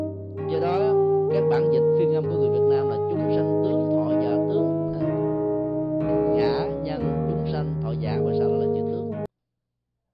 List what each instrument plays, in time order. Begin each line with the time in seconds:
Already playing: harp G2 A#3 C#4
0.36 harp D#3 A#3 C#4, french horn G4
1.29 harp D#3 A#3 C#4, french horn A#4
2.23 harp G#2, french horn G#4
3.14 harp D#3 G#3, french horn D#4
3.19 harp B3
4.09 harp D#3 G#3 B3
4.55 french horn E4
5.00 harp B1 D#3, french horn D#4
5.04 harp G#3 D#4
6.00 harp C#2 E3 G#3 C#4
6.48 french horn C#4
6.97 harp D#2 D#3 G3, french horn A#3
7.02 harp C#4
8.02 harp G#2, french horn A#3
9.10 harp D#3 G#3 B3, french horn G#3